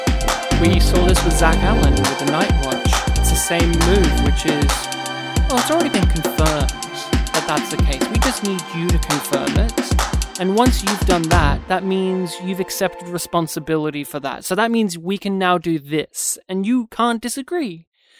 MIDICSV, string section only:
0, 0, Header, 1, 2, 480
1, 0, Start_track
1, 0, Tempo, 441176
1, 798, Time_signature, 4, 2, 24, 8
1, 15834, End_track
2, 0, Start_track
2, 0, Title_t, "String section"
2, 0, Program_c, 0, 48
2, 0, Note_on_c, 0, 72, 85
2, 0, Note_on_c, 0, 76, 85
2, 0, Note_on_c, 0, 77, 86
2, 553, Note_on_c, 0, 65, 94
2, 559, Note_off_c, 0, 76, 0
2, 1112, Note_on_c, 0, 70, 89
2, 1338, Note_off_c, 0, 77, 0
2, 1443, Note_on_c, 0, 81, 78
2, 2477, Note_off_c, 0, 81, 0
2, 2477, Note_on_c, 0, 67, 84
2, 3120, Note_off_c, 0, 70, 0
2, 3302, Note_off_c, 0, 65, 0
2, 3323, Note_on_c, 0, 74, 87
2, 3365, Note_off_c, 0, 72, 0
2, 3449, Note_on_c, 0, 82, 74
2, 4639, Note_on_c, 0, 48, 91
2, 5329, Note_on_c, 0, 64, 89
2, 5416, Note_off_c, 0, 67, 0
2, 6556, Note_off_c, 0, 82, 0
2, 6557, Note_off_c, 0, 64, 0
2, 6558, Note_off_c, 0, 48, 0
2, 6559, Note_on_c, 0, 50, 88
2, 6759, Note_on_c, 0, 65, 89
2, 6930, Note_on_c, 0, 76, 77
2, 7240, Note_off_c, 0, 74, 0
2, 7321, Note_on_c, 0, 84, 94
2, 8234, Note_on_c, 0, 55, 82
2, 8238, Note_off_c, 0, 50, 0
2, 8906, Note_on_c, 0, 70, 85
2, 9018, Note_off_c, 0, 76, 0
2, 9122, Note_on_c, 0, 81, 78
2, 10156, Note_off_c, 0, 55, 0
2, 10156, Note_off_c, 0, 81, 0
2, 10156, Note_on_c, 0, 67, 83
2, 10623, Note_on_c, 0, 74, 74
2, 11037, Note_off_c, 0, 84, 0
2, 11044, Note_off_c, 0, 65, 0
2, 11046, Note_off_c, 0, 70, 0
2, 11131, Note_on_c, 0, 82, 79
2, 12316, Note_off_c, 0, 67, 0
2, 12316, Note_off_c, 0, 74, 0
2, 12317, Note_off_c, 0, 82, 0
2, 12321, Note_on_c, 0, 65, 78
2, 12404, Note_on_c, 0, 70, 79
2, 12487, Note_on_c, 0, 72, 80
2, 12542, Note_on_c, 0, 81, 79
2, 14192, Note_off_c, 0, 70, 0
2, 14195, Note_off_c, 0, 65, 0
2, 14195, Note_off_c, 0, 72, 0
2, 14195, Note_off_c, 0, 81, 0
2, 15834, End_track
0, 0, End_of_file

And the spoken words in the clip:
We saw this with Zach Allen with the Night Watch. It's the same move, which is, well, it's already been confirmed that that's the case. We just need you to confirm it. And once you've done that, that means you've accepted responsibility for that. So that means we can now do this, and you can't disagree.